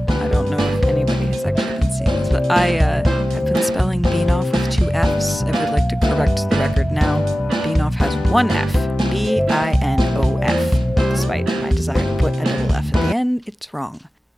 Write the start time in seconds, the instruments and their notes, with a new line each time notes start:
Already playing: vibraphone D5
0.07 fingered electric bass D2, upright piano B3 D4 G4 B4, vibraphone B4, kick, snare, closed hi-hat
0.33 fingered electric bass G2, kick, closed hi-hat
0.46 closed hi-hat
0.58 fingered electric bass G1, clean electric guitar D4 G4 B4 D5, snare, closed hi-hat
0.77 vibraphone B4 C5
0.83 fingered electric bass C2, upright piano C3 C4 E4 G4 C5, kick, snare, closed hi-hat
1.07 snare, closed hi-hat
1.33 closed hi-hat
1.45 fingered electric bass G1
1.55 clean electric guitar E4 G4 C5 E5, vibraphone E5, snare, closed hi-hat
1.69 muted fingered electric bass stroke
1.81 fingered electric bass C2, kick, closed hi-hat
2.00 vibraphone C#5
2.06 fingered electric bass G1, upright piano C4 E4 G4 C5, vibraphone D5, kick, snare, closed hi-hat
2.31 fingered electric bass C3, kick, closed hi-hat
2.44 closed hi-hat
2.56 fingered electric bass C2, clean electric guitar E4 G4 C5 E5, snare, closed hi-hat
2.68 closed hi-hat
2.80 fingered electric bass B1, upright piano C3, kick, closed hi-hat
3.05 fingered electric bass C2, horn section G3 E4 C5, upright piano C4 E4 G4 C5, vibraphone C5, kick, snare, closed hi-hat
3.30 closed hi-hat
3.42 fingered electric bass D2
3.54 clean electric guitar E4 G4 C5 E5, snare, closed hi-hat
3.68 muted fingered electric bass stroke
3.79 fingered electric bass C2, kick, closed hi-hat
4.04 fingered electric bass G1, upright piano C4 E4 G4 C5, kick, snare, closed hi-hat
4.29 fingered electric bass C3, kick, closed hi-hat
4.41 closed hi-hat
4.53 fingered electric bass C2, clean electric guitar E4 G4 C5 E5, snare, closed hi-hat
4.77 fingered electric bass F1, vibraphone D5, kick, snare, closed hi-hat
5.03 fingered electric bass G1, upright piano G2 B3 D4 G4 B4, kick, snare, closed hi-hat
5.28 closed hi-hat
5.40 fingered electric bass C2
5.53 clean electric guitar D4 G4 B4 D5, vibraphone F5, snare, closed hi-hat
5.65 muted fingered electric bass stroke
5.77 fingered electric bass B1, kick, closed hi-hat
6.02 fingered electric bass D2, upright piano B3 D4 G4 A4, vibraphone E5, kick, snare, closed hi-hat
6.09 upright piano B4
6.26 fingered electric bass G2, kick, closed hi-hat
6.51 fingered electric bass G1, clean electric guitar D4 G4 B4 D5, snare, closed hi-hat
6.64 closed hi-hat
6.76 fingered electric bass F1, kick, closed hi-hat
7.01 fingered electric bass G1, upright piano G2 B3 D4 G4 B4, vibraphone D5, kick, snare, closed hi-hat
7.27 closed hi-hat
7.38 fingered electric bass C2
7.50 clean electric guitar D4 G4 B4 D5, snare, closed hi-hat
7.63 muted fingered electric bass stroke
7.75 fingered electric bass B1, kick, closed hi-hat
8.00 fingered electric bass D2, upright piano B3 D4 G4 B4, kick, snare, closed hi-hat
8.25 fingered electric bass G2, kick, closed hi-hat
8.38 closed hi-hat
8.49 fingered electric bass G1, clean electric guitar D4 G4 B4 D5, snare, closed hi-hat
8.74 fingered electric bass C2, upright piano C3 C4 E4 G4 C5, kick, closed hi-hat
8.99 snare, closed hi-hat
9.24 vibraphone C5, closed hi-hat
9.36 fingered electric bass G1, vibraphone E5
9.48 clean electric guitar E4 G4 C5 E5, vibraphone G5, snare, closed hi-hat
9.61 muted fingered electric bass stroke
9.73 fingered electric bass C2, kick, closed hi-hat
9.98 fingered electric bass B1, upright piano C4 E4 G4 C5, vibraphone E5, kick, snare, closed hi-hat
10.23 fingered electric bass C2, kick, closed hi-hat
10.38 vibraphone D5
10.47 fingered electric bass E2, clean electric guitar E4 G4 C5 E5, vibraphone C5, snare, closed hi-hat
10.60 closed hi-hat
10.72 fingered electric bass B1, upright piano C3, kick, snare, closed hi-hat
10.96 fingered electric bass C2, horn section G3 E4 C5, upright piano C4 E4 G4 C5, vibraphone G4, kick, snare, closed hi-hat
11.22 closed hi-hat
11.34 fingered electric bass F2
11.46 clean electric guitar E4 G4 C5 E5, snare, closed hi-hat
11.58 muted fingered electric bass stroke
11.71 fingered electric bass E2, kick, closed hi-hat
11.95 fingered electric bass G1, upright piano C4 D#4 G4 C5, kick, snare, closed hi-hat
12.01 upright piano E4
12.20 fingered electric bass C3, kick, closed hi-hat
12.33 closed hi-hat
12.44 clean electric guitar E4 G4 C5 E5, snare, closed hi-hat
12.57 fingered electric bass C2, closed hi-hat
12.69 fingered electric bass D2, kick, closed hi-hat
12.94 fingered electric bass E2, horn section B2 G3 E4, upright piano E3 B3 E4 G4 B4, kick, snare, crash